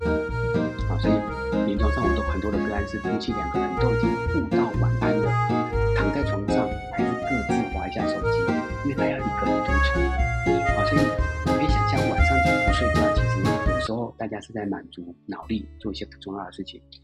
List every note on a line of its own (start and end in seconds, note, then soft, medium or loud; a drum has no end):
0.00 0.11 D#2 medium
0.00 0.28 A#4 medium
0.05 0.15 G3 soft
0.05 0.16 A#3 medium
0.05 0.16 D#4 medium
0.29 0.46 A#1 medium
0.29 0.57 A#4 medium
0.54 0.65 G3 medium
0.54 0.65 A#3 soft
0.54 0.65 D#4 medium
0.54 1.07 C5 medium
0.79 1.10 G#1 medium
1.03 1.14 G#3 medium
1.03 1.14 C4 soft
1.03 1.15 D#4 medium
1.03 1.28 G#4 medium
1.28 1.45 C2 medium
1.28 1.53 A#4 medium
1.52 1.63 G#3 medium
1.52 1.63 C4 medium
1.52 1.63 D#4 medium
1.52 1.75 C5 medium
1.77 1.94 C#2 medium
1.77 2.29 C#5 medium
2.01 2.24 C#2 medium
2.01 2.13 G#3 soft
2.01 2.13 C#4 soft
2.01 2.13 F4 medium
2.26 2.51 D#2 medium
2.26 2.52 C5 medium
2.52 2.74 F2 soft
2.52 2.63 G#3 soft
2.52 2.64 C#4 soft
2.52 2.64 F4 medium
2.57 3.07 C#5 medium
2.77 3.10 F#2 medium
3.04 3.14 G#3 medium
3.04 3.14 C#4 soft
3.04 3.14 F#4 medium
3.04 3.17 A#4 medium
3.28 3.45 C#2 medium
3.28 3.55 G#4 medium
3.54 3.64 G#3 medium
3.54 3.64 C#4 medium
3.54 3.64 F#4 medium
3.54 3.78 G#4 medium
3.77 4.08 A#1 medium
3.77 4.25 A#4 medium
4.03 4.13 A#3 medium
4.03 4.13 C#4 medium
4.03 4.13 F4 medium
4.26 4.43 F2 medium
4.26 4.38 A#4 medium
4.51 4.61 A#3 medium
4.51 4.62 C#4 medium
4.51 4.62 F4 medium
4.51 5.02 C5 medium
4.74 5.06 A#1 loud
5.01 5.11 A#3 medium
5.01 5.11 D#4 soft
5.01 5.11 F#4 medium
5.01 5.24 A#4 medium
5.23 5.41 A#1 medium
5.23 5.48 G#4 medium
5.49 5.60 A#3 medium
5.49 5.60 D#4 medium
5.49 5.60 F#4 medium
5.49 5.71 G#4 medium
5.71 6.05 G#1 medium
5.71 6.23 A#4 medium
5.99 6.09 C#4 soft
5.99 6.09 D#4 soft
5.99 6.10 G#4 medium
6.22 6.47 G#2 medium
6.22 6.34 D#5 medium
6.48 6.70 F#2 medium
6.48 6.59 C4 medium
6.48 6.59 D#4 soft
6.48 6.59 G#4 medium
6.48 6.90 F#5 medium
6.71 7.04 F#1 medium
6.92 6.99 F5 medium
6.98 7.09 A#3 medium
6.98 7.09 C#4 soft
6.98 7.09 F#4 medium
6.98 7.23 D#5 medium
7.22 7.40 C#2 medium
7.22 7.48 F5 medium
7.48 7.59 A#3 medium
7.48 7.59 C#4 medium
7.48 7.59 F#4 medium
7.48 7.96 G5 medium
7.72 8.04 D#2 medium
7.98 8.09 A#3 soft
7.98 8.09 D#4 soft
7.98 8.09 G4 medium
7.98 8.20 D#5 medium
8.21 8.39 A1 medium
8.21 8.50 A#4 medium
8.47 8.58 A#3 medium
8.47 8.58 D#4 medium
8.47 8.58 G4 medium
8.47 8.93 C5 medium
8.70 9.02 G#1 medium
8.97 9.08 C4 medium
8.97 9.08 D#4 soft
8.97 9.08 G#4 medium
8.97 9.07 A#4 medium
9.18 9.37 C2 medium
9.18 9.70 G#4 medium
9.45 9.56 C4 medium
9.45 9.56 D#4 medium
9.45 9.56 G#4 medium
9.68 9.86 C#2 medium
9.68 10.15 C#5 loud
9.94 10.16 C2 medium
9.94 10.06 C#4 soft
9.94 10.06 F4 soft
9.94 10.06 G#4 medium
9.94 10.16 F#5 medium
10.17 10.44 A#1 medium
10.17 10.70 F5 medium
10.46 10.67 G#1 medium
10.46 10.56 C#4 medium
10.46 10.57 F4 medium
10.46 10.57 G#4 medium
10.65 11.01 G#1 medium
10.65 11.13 D#5 loud
10.65 kick medium
10.65 crash medium
10.96 11.06 C4 medium
10.96 11.06 D#4 medium
10.96 11.07 G#4 medium
10.96 snare medium
11.18 11.51 D#2 medium
11.18 11.44 C5 medium
11.18 kick medium
11.45 11.57 C4 medium
11.45 11.56 D#4 medium
11.45 11.66 G#4 medium
11.45 11.57 G#4 medium
11.45 snare medium
11.67 12.01 G#1 medium
11.67 11.94 G#4 medium
11.67 kick medium
11.93 12.06 C4 soft
11.93 12.06 D#4 medium
11.93 12.06 G#4 medium
11.93 12.18 G5 medium
11.93 snare medium
12.18 12.50 D#2 medium
12.18 12.69 F5 loud
12.18 kick soft
12.45 12.55 C4 medium
12.45 12.56 D#4 medium
12.45 12.56 G#4 medium
12.45 snare medium
12.68 13.00 D#2 medium
12.68 13.14 D#5 loud
12.68 kick medium
12.94 13.05 A#3 medium
12.94 13.05 D#4 medium
12.94 13.05 G#4 medium
12.94 snare medium
13.17 13.49 A#1 medium
13.17 13.45 C5 loud
13.17 kick medium
13.43 13.54 A#3 medium
13.43 13.54 D#4 medium
13.43 13.54 G#4 medium
13.43 13.64 C#5 medium
13.43 snare medium
13.66 13.87 D#2 medium
13.66 13.87 D#5 loud
13.66 kick medium